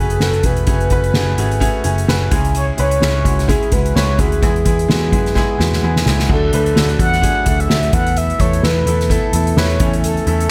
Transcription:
Already playing: picked electric bass F#1, upright piano A3 C#4 A4 B4
0.00 upright piano F#4 G#4, soft synth lead G#4
0.10 closed hi-hat
0.20 picked electric bass F#1, upright piano A3 C#4 F#4 B4, soft synth lead A4, snare
0.33 closed hi-hat
0.43 picked electric bass E1, upright piano A3 C#4 F#4 G#4, soft synth lead B4, kick, closed hi-hat
0.57 closed hi-hat
0.67 picked electric bass F#1, upright piano A3 C#4 F#4 G#4, kick, closed hi-hat
0.80 closed hi-hat
0.90 picked electric bass F#1, upright piano A3 C#4 F#4 B4, kick, closed hi-hat
1.04 closed hi-hat
1.14 picked electric bass F#1, upright piano A3 C#4 F#4 G#4, snare
1.37 picked electric bass G#1, upright piano A3 C#4 F#4 G#4, closed hi-hat
1.51 closed hi-hat
1.60 upright piano A3 C#4 F#4 G#4, kick, closed hi-hat
1.84 picked electric bass F#1, upright piano A3 C#4 F#4 G#4, closed hi-hat
1.98 closed hi-hat
2.07 picked electric bass F#1, upright piano A3 C#4 F#4 B4, snare
2.31 picked electric bass C#2, upright piano C#3 G#3 C#4 E4 G#4, kick, closed hi-hat
2.45 closed hi-hat
2.55 soft synth lead C#5, closed hi-hat
2.77 picked electric bass C#2, upright piano G#3 C#4 E4 B4, soft synth lead C#5, closed hi-hat
2.91 closed hi-hat
3.01 picked electric bass C#2, upright piano G#3 C#4 E4 G#4, snare
3.24 picked electric bass C#2, upright piano G#3 C#4 E4 F#4, kick, closed hi-hat
3.39 snare, closed hi-hat
3.48 upright piano G#3 C#4 E4 G#4, soft synth lead G#4, kick, closed hi-hat
3.63 closed hi-hat
3.72 picked electric bass C#2, upright piano G#3 C#4 E4 F#4, soft synth lead B4, kick, closed hi-hat
3.86 closed hi-hat
3.95 picked electric bass C#2, upright piano G#3 C#4 E4 B4, soft synth lead C#5, snare
4.18 picked electric bass D2, upright piano G#3 C#4 E4 F#4, soft synth lead G#4, kick, closed hi-hat
4.32 closed hi-hat
4.42 picked electric bass E2, upright piano E3 G#3 B3 E4 G#4, kick, closed hi-hat
4.56 closed hi-hat
4.65 picked electric bass E2, upright piano G#3 B3 E4 G#4, kick, closed hi-hat
4.79 closed hi-hat
4.88 picked electric bass E2, upright piano G#3 B3 E4 F#4, snare
5.12 picked electric bass F#2, upright piano G#3 B3 E4 G#4, kick, closed hi-hat
5.26 snare, closed hi-hat
5.35 upright piano G#3 B3 E4 G#4, kick, snare
5.58 picked electric bass E2, upright piano G#3 B3 E4 F#4, snare
5.73 snare
5.83 picked electric bass E2, upright piano G#3 B3 E4 G#4
5.96 snare
6.06 picked electric bass C#2, upright piano G#3 B3 E4 G#4, snare
6.19 snare
6.29 picked electric bass D2, tonewheel organ D3 F#3 A3 F#4, upright piano D3 A3 D4 F#4 A4, soft synth lead A4, kick, crash
6.52 picked electric bass D2, upright piano A3 D4 F#4 B4, soft synth lead A4, closed hi-hat
6.66 closed hi-hat
6.75 picked electric bass D2, upright piano A3 D4 F#4 A4, snare
6.89 closed hi-hat
6.99 picked electric bass E2, upright piano A3 D4 F#4 A4, soft synth lead F#5, kick, closed hi-hat
7.13 snare, closed hi-hat
7.21 upright piano A3 D4 F#4 G#4, kick, closed hi-hat
7.45 picked electric bass D2, upright piano A3 D4 F#4 A4, kick, closed hi-hat
7.60 soft synth lead E5, closed hi-hat
7.68 picked electric bass D2, upright piano A3 D4 F#4 A4, snare
7.83 closed hi-hat
7.92 picked electric bass E2, tonewheel organ B2 E3 E4, upright piano E3 A3 B3 E4 A4, soft synth lead F#5, kick, closed hi-hat
8.07 closed hi-hat
8.17 soft synth lead E5, closed hi-hat
8.30 closed hi-hat
8.39 picked electric bass E2, upright piano A3 B3 E4 A4, soft synth lead C#5, kick, closed hi-hat
8.53 closed hi-hat
8.62 picked electric bass E2, upright piano A3 B3 E4 A4, soft synth lead B4, snare
8.86 picked electric bass E2, upright piano A3 B3 E4 A4, closed hi-hat
9.00 snare, closed hi-hat
9.09 upright piano A3 B3 E4 A4, soft synth lead A4, kick, closed hi-hat
9.33 picked electric bass E2, upright piano A3 B3 E4 A4, closed hi-hat
9.47 closed hi-hat
9.57 picked electric bass E2, upright piano A3 B3 E4 B4, soft synth lead C#5, snare
9.70 closed hi-hat
9.80 picked electric bass E2, tonewheel organ C#3 E4, upright piano E3 A3 C#4 E4 A4, kick, closed hi-hat
9.93 closed hi-hat
10.04 soft synth lead A4, closed hi-hat
10.17 closed hi-hat
10.26 picked electric bass E2, upright piano A3 C#4 E4 A4, soft synth lead A4, closed hi-hat
10.40 closed hi-hat

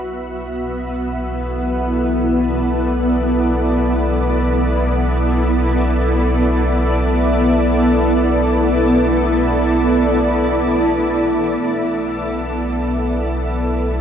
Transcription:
Already playing: sub bass B1, ambient pad B3 E4 F#4 B4 E5
0.87 ambient pad A4
1.18 ambient pad D5
11.61 sub bass B1

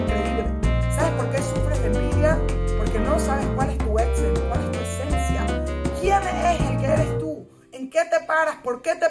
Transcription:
0.00 grand piano G3 A3 D#4
0.07 upright bass C2, tenor saxophone C4, vibraphone F5, high bongo, high conga, maracas
0.17 grand piano G3 A3 D#4
0.25 high bongo, high conga, maracas
0.44 upright bass C2, high bongo, high conga
0.63 upright bass A#1, tenor saxophone C4, vibraphone D#5, high bongo, low bongo, high conga, maracas
0.81 tenor saxophone C4, vibraphone D#5, maracas
1.00 grand piano G#3 C4 D4, tenor saxophone A#3, vibraphone D5, high bongo, high conga, maracas
1.19 high bongo, high conga, maracas
1.37 tenor saxophone G#3, vibraphone C5, high bongo, high conga, maracas
1.55 upright bass G1, high bongo, high conga, maracas
1.74 tenor saxophone G3, vibraphone B4, high bongo, high conga, maracas
1.84 grand piano F3 B3 D4
1.93 grand piano F3 B3 D4, tenor saxophone B3, vibraphone D5, high bongo, high conga, maracas
2.03 grand piano F3 B3 D4
2.12 upright bass F1, high bongo, low bongo, high conga, maracas
2.30 tenor saxophone F3, vibraphone A4, high conga, maracas
2.49 high bongo, high conga, maracas
2.68 high bongo, high conga, maracas
2.86 high bongo, high conga, maracas
2.96 grand piano G3 A3 D#4
3.04 upright bass C2, high bongo, high conga, maracas
3.15 grand piano G3 A3 D#4
3.24 high conga, maracas
3.42 upright bass A#1, low bongo, high conga, maracas
3.60 upright bass C2, low bongo, high conga, maracas
3.79 low bongo, high conga, maracas
3.98 tenor saxophone G3, vibraphone A#4, high bongo, high conga, maracas
4.17 grand piano D#3 A#3 D4, high bongo, high conga, maracas
4.35 tenor saxophone G3, vibraphone C5, high bongo, high conga, maracas
4.54 upright bass F2, grand piano D#3 A#3 D4, high bongo, high conga, maracas
4.73 tenor saxophone A3, vibraphone D5, high bongo, high conga, maracas
4.92 high bongo, high conga
5.10 upright bass C#2, tenor saxophone C4, vibraphone F5, high bongo, low bongo, high conga, maracas
5.29 high conga, maracas
5.39 grand piano G3 A3 D#4
5.47 grand piano F3 B3 D#4, tenor saxophone B3, vibraphone D#5, high bongo, high conga, maracas
5.67 tenor saxophone G#3, vibraphone C#5, high bongo, high conga, maracas
5.85 high bongo, high conga, maracas
6.03 upright bass B1, tenor saxophone B3, vibraphone D#5, high bongo, high conga, maracas
6.22 high bongo, high conga, maracas
6.31 grand piano A3 C#4 D#4
6.41 high bongo, high conga, maracas
6.59 upright bass A#1, grand piano A3 C#4 D#4, high bongo, low bongo, high conga, maracas
6.78 maracas
6.87 grand piano A3 C#4 D#4
6.96 upright bass A#1, tenor saxophone F3, grand piano G#3 C4 D4, vibraphone A#4, low bongo, low conga, maracas

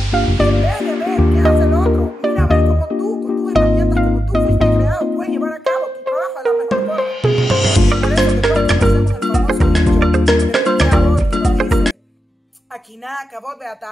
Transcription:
Already playing: fingered electric bass G1, downlifter
0.13 tine electric piano A#3 D4 F4 G4, synth pluck F5
0.28 fingered electric bass F1
0.39 fingered electric bass G1, tine electric piano A#3 D4 F4 G4, synth pluck D5
0.80 tine electric piano A#3 D4 F4 G4
1.06 tine electric piano A#3 D4 F4 G4
1.18 fingered electric bass D#2, tine electric piano A#3 D4 F4 G4
1.44 tine electric piano A#3 D4 F4 G4, synth pluck D#5
1.85 tine electric piano A#3 D4 F4 G4, synth pluck A#4
2.23 tine electric piano A#3 D4 F4 G4, synth pluck D5
2.38 fingered electric bass D2
2.50 fingered electric bass D#2, tine electric piano A#3 D4 F4 G4, synth pluck D#5
2.90 tine electric piano A#3 D4 F4 G4
3.29 tine electric piano A#3 D4 F4 G4
3.55 fingered electric bass G#1, tine electric piano A#3 C4 D#4 F4, synth pluck D#5
3.96 tine electric piano A#3 C4 D#4 F4, synth pluck F5
4.34 tine electric piano A#3 C4 D#4 F4, synth pluck D#5
4.49 fingered electric bass G1
4.60 fingered electric bass G#1, tine electric piano A#3 C4 D#4 F4, synth pluck D#5
5.01 tine electric piano A#3 C4 D#4 F4
5.27 tine electric piano A#3 C4 D#4 F4
5.66 synth pluck C5
6.07 synth pluck C5
6.45 synth pluck A#4
6.71 synth pluck C5, high tom, reverse cymbal
6.98 synth pluck C5
7.24 synth pluck G#4, mid tom
7.38 mid tom
7.50 synth pluck C5, floor tom
7.64 floor tom
7.76 fingered electric bass G1, tine electric piano G3 A#3 D4 F4, kick, crash, shaker
7.92 clean electric guitar A#4 D5, high agogo
8.03 clean electric guitar G#4 C5, shaker
8.16 tine electric piano G3 A#3 D4 F4, synth pluck C5, cross-stick, shaker
8.29 shaker
8.44 clean electric guitar G4 A#4, synth pluck A#4, cross-stick
8.55 tine electric piano G3 A#3 D4 F4, synth pluck D5, high agogo, shaker
8.69 fingered electric bass F1, clean electric guitar A#4 D5, cross-stick, shaker
8.81 fingered electric bass G1, tine electric piano G3 A#3 D4 F4, clean electric guitar G4 A#4, synth pluck A#4, kick, high agogo, shaker
9.07 shaker
9.22 tine electric piano G3 A#3 D4 F4, high agogo, shaker
9.34 kick, low woodblock, shaker
9.48 tine electric piano G3 A#3 D4 F4, clean electric guitar G#4 C5
9.60 fingered electric bass D#2, tine electric piano G3 A#3 D4 F4, clean electric guitar G4 A#4, kick, high agogo, shaker
9.75 cross-stick, shaker
9.86 tine electric piano G3 A#3 D4 F4, kick, shaker
10.02 clean electric guitar A#4 D5, high agogo
10.14 clean electric guitar G#4 C5, shaker
10.27 tine electric piano G3 A#3 D4 F4, synth pluck A#4, cross-stick, shaker
10.40 shaker
10.54 clean electric guitar G4 A#4, synth pluck C5, cross-stick
10.65 tine electric piano G3 A#3 D4 F4, synth pluck C5, high agogo, shaker
10.79 fingered electric bass D2, clean electric guitar A#4 D5, cross-stick, shaker
10.92 fingered electric bass D#2, tine electric piano G3 A#3 D4 F4, clean electric guitar G4 A#4, synth pluck D5, kick, high agogo, shaker
11.18 kick, shaker
11.32 tine electric piano G3 A#3 D4 F4, high agogo, shaker
11.45 kick, low woodblock, shaker
11.60 clean electric guitar G#4 C5
11.71 tine electric piano G3 A#3 D4 F4, clean electric guitar G4 A#4, kick, high agogo, shaker
11.86 cross-stick, shaker

